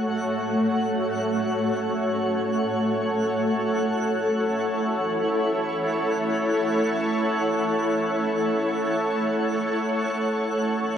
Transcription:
0, 0, Header, 1, 4, 480
1, 0, Start_track
1, 0, Key_signature, 3, "major"
1, 0, Tempo, 500000
1, 10533, End_track
2, 0, Start_track
2, 0, Title_t, "Synth texture"
2, 0, Program_c, 0, 99
2, 0, Note_on_c, 0, 78, 76
2, 10533, Note_off_c, 0, 78, 0
2, 10533, End_track
3, 0, Start_track
3, 0, Title_t, "Ambient pad"
3, 0, Program_c, 1, 92
3, 0, Note_on_c, 1, 57, 69
3, 0, Note_on_c, 1, 66, 71
3, 0, Note_on_c, 1, 69, 74
3, 0, Note_on_c, 1, 73, 79
3, 2947, Note_on_c, 1, 64, 75
3, 2948, Note_off_c, 1, 57, 0
3, 5308, Note_off_c, 1, 66, 0
3, 8809, Note_on_c, 1, 57, 77
3, 9324, Note_on_c, 1, 66, 82
3, 10533, Note_off_c, 1, 57, 0
3, 10533, Note_off_c, 1, 64, 0
3, 10533, Note_off_c, 1, 66, 0
3, 10533, Note_off_c, 1, 69, 0
3, 10533, Note_off_c, 1, 73, 0
3, 10533, End_track
4, 0, Start_track
4, 0, Title_t, "Synth drone"
4, 0, Program_c, 2, 95
4, 0, Note_on_c, 2, 57, 68
4, 10533, Note_off_c, 2, 57, 0
4, 10533, End_track
0, 0, End_of_file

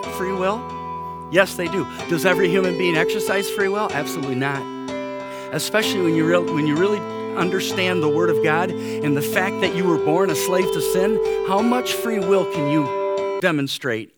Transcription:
0, 0, Header, 1, 2, 480
1, 0, Start_track
1, 0, Tempo, 647249
1, 27, Time_signature, 6, 3, 24, 8
1, 1947, Tempo, 633580
1, 6267, Tempo, 641711
1, 10063, End_track
2, 0, Start_track
2, 0, Title_t, "Twelve-string acoustic guitar"
2, 0, Program_c, 0, 25
2, 22, Note_on_c, 0, 64, 84
2, 26, Note_on_c, 0, 40, 75
2, 31, Note_on_c, 0, 54, 51
2, 39, Note_on_c, 0, 59, 50
2, 260, Note_off_c, 0, 59, 0
2, 269, Note_on_c, 0, 59, 45
2, 506, Note_off_c, 0, 59, 0
2, 514, Note_on_c, 0, 59, 45
2, 1222, Note_off_c, 0, 64, 0
2, 1231, Note_on_c, 0, 64, 84
2, 1441, Note_off_c, 0, 54, 0
2, 1444, Note_off_c, 0, 59, 0
2, 1467, Note_off_c, 0, 40, 0
2, 1470, Note_off_c, 0, 64, 0
2, 1477, Note_on_c, 0, 67, 105
2, 1482, Note_on_c, 0, 48, 71
2, 1712, Note_off_c, 0, 67, 0
2, 1721, Note_on_c, 0, 69, 89
2, 1953, Note_off_c, 0, 69, 0
2, 1957, Note_on_c, 0, 71, 91
2, 2190, Note_off_c, 0, 71, 0
2, 2193, Note_on_c, 0, 69, 93
2, 2427, Note_off_c, 0, 69, 0
2, 2436, Note_on_c, 0, 69, 96
2, 2674, Note_off_c, 0, 69, 0
2, 2686, Note_on_c, 0, 67, 88
2, 2891, Note_off_c, 0, 48, 0
2, 2905, Note_off_c, 0, 67, 0
2, 2908, Note_on_c, 0, 66, 98
2, 2923, Note_on_c, 0, 48, 72
2, 3151, Note_off_c, 0, 66, 0
2, 3161, Note_on_c, 0, 66, 87
2, 3398, Note_off_c, 0, 66, 0
2, 3405, Note_on_c, 0, 64, 83
2, 3655, Note_on_c, 0, 62, 90
2, 3896, Note_on_c, 0, 55, 46
2, 4119, Note_off_c, 0, 64, 0
2, 4328, Note_off_c, 0, 48, 0
2, 4357, Note_on_c, 0, 45, 75
2, 4362, Note_off_c, 0, 62, 0
2, 4363, Note_off_c, 0, 55, 0
2, 4369, Note_on_c, 0, 60, 96
2, 4609, Note_on_c, 0, 57, 47
2, 4864, Note_on_c, 0, 64, 84
2, 5072, Note_off_c, 0, 64, 0
2, 5081, Note_on_c, 0, 64, 90
2, 5317, Note_off_c, 0, 60, 0
2, 5334, Note_on_c, 0, 60, 47
2, 5553, Note_off_c, 0, 64, 0
2, 5572, Note_on_c, 0, 67, 87
2, 5766, Note_off_c, 0, 57, 0
2, 5770, Note_off_c, 0, 60, 0
2, 5782, Note_off_c, 0, 45, 0
2, 5791, Note_on_c, 0, 45, 75
2, 5798, Note_off_c, 0, 67, 0
2, 5806, Note_on_c, 0, 69, 89
2, 6050, Note_on_c, 0, 57, 44
2, 6292, Note_on_c, 0, 60, 48
2, 6523, Note_off_c, 0, 57, 0
2, 6536, Note_on_c, 0, 57, 48
2, 6765, Note_off_c, 0, 69, 0
2, 6781, Note_on_c, 0, 64, 42
2, 7010, Note_off_c, 0, 64, 0
2, 7013, Note_on_c, 0, 64, 81
2, 7226, Note_off_c, 0, 60, 0
2, 7227, Note_off_c, 0, 57, 0
2, 7246, Note_off_c, 0, 45, 0
2, 7247, Note_on_c, 0, 43, 68
2, 7250, Note_off_c, 0, 64, 0
2, 7256, Note_on_c, 0, 55, 53
2, 7257, Note_on_c, 0, 67, 89
2, 7260, Note_on_c, 0, 59, 50
2, 7263, Note_on_c, 0, 64, 48
2, 7501, Note_off_c, 0, 59, 0
2, 7504, Note_on_c, 0, 59, 43
2, 7731, Note_off_c, 0, 67, 0
2, 7734, Note_on_c, 0, 71, 90
2, 7970, Note_off_c, 0, 71, 0
2, 7979, Note_on_c, 0, 69, 97
2, 8213, Note_off_c, 0, 64, 0
2, 8222, Note_on_c, 0, 64, 47
2, 8450, Note_off_c, 0, 69, 0
2, 8454, Note_on_c, 0, 67, 94
2, 8663, Note_off_c, 0, 64, 0
2, 8688, Note_off_c, 0, 67, 0
2, 8691, Note_off_c, 0, 43, 0
2, 8694, Note_on_c, 0, 43, 73
2, 8703, Note_on_c, 0, 66, 102
2, 8726, Note_off_c, 0, 55, 0
2, 8934, Note_off_c, 0, 59, 0
2, 8937, Note_on_c, 0, 55, 46
2, 9171, Note_off_c, 0, 66, 0
2, 9178, Note_on_c, 0, 64, 85
2, 9420, Note_on_c, 0, 62, 95
2, 9643, Note_off_c, 0, 55, 0
2, 9654, Note_on_c, 0, 55, 49
2, 9881, Note_off_c, 0, 64, 0
2, 9892, Note_on_c, 0, 64, 90
2, 10063, Note_off_c, 0, 43, 0
2, 10063, Note_off_c, 0, 55, 0
2, 10063, Note_off_c, 0, 62, 0
2, 10063, Note_off_c, 0, 64, 0
2, 10063, End_track
0, 0, End_of_file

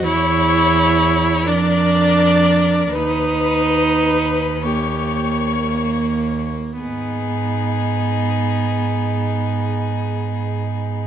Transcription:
0, 0, Header, 1, 5, 480
1, 0, Start_track
1, 0, Key_signature, 5, "minor"
1, 0, Tempo, 936037
1, 29, Time_signature, 6, 3, 24, 8
1, 990, Tempo, 1003344
1, 1470, Tempo, 1092896
1, 1950, Tempo, 1282051
1, 2430, Tempo, 1518987
1, 2910, Tempo, 1459854
1, 3390, Tempo, 1421801
1, 4328, End_track
2, 0, Start_track
2, 0, Title_t, "Violin"
2, 0, Program_c, 0, 40
2, 34, Note_on_c, 0, 73, 70
2, 724, Note_off_c, 0, 73, 0
2, 748, Note_on_c, 0, 70, 59
2, 1454, Note_off_c, 0, 70, 0
2, 1484, Note_on_c, 0, 71, 65
2, 2169, Note_off_c, 0, 71, 0
2, 2184, Note_on_c, 0, 73, 58
2, 2802, Note_off_c, 0, 73, 0
2, 2907, Note_on_c, 0, 68, 52
2, 4328, Note_off_c, 0, 68, 0
2, 4328, End_track
3, 0, Start_track
3, 0, Title_t, "Violin"
3, 0, Program_c, 1, 40
3, 42, Note_on_c, 1, 73, 79
3, 760, Note_on_c, 1, 74, 80
3, 768, Note_off_c, 1, 73, 0
3, 1476, Note_off_c, 1, 74, 0
3, 1478, Note_on_c, 1, 71, 76
3, 2185, Note_on_c, 1, 67, 52
3, 2190, Note_off_c, 1, 71, 0
3, 2549, Note_off_c, 1, 67, 0
3, 2917, Note_on_c, 1, 63, 52
3, 4328, Note_off_c, 1, 63, 0
3, 4328, End_track
4, 0, Start_track
4, 0, Title_t, "Viola"
4, 0, Program_c, 2, 41
4, 34, Note_on_c, 2, 64, 96
4, 750, Note_on_c, 2, 62, 93
4, 757, Note_off_c, 2, 64, 0
4, 1474, Note_on_c, 2, 63, 92
4, 1481, Note_off_c, 2, 62, 0
4, 2177, Note_on_c, 2, 58, 67
4, 2182, Note_off_c, 2, 63, 0
4, 2902, Note_off_c, 2, 58, 0
4, 2904, Note_on_c, 2, 59, 61
4, 4328, Note_off_c, 2, 59, 0
4, 4328, End_track
5, 0, Start_track
5, 0, Title_t, "Cello"
5, 0, Program_c, 3, 42
5, 32, Note_on_c, 3, 40, 71
5, 750, Note_on_c, 3, 41, 62
5, 758, Note_off_c, 3, 40, 0
5, 1474, Note_off_c, 3, 41, 0
5, 1478, Note_on_c, 3, 39, 54
5, 2802, Note_off_c, 3, 39, 0
5, 2911, Note_on_c, 3, 44, 51
5, 4328, Note_off_c, 3, 44, 0
5, 4328, End_track
0, 0, End_of_file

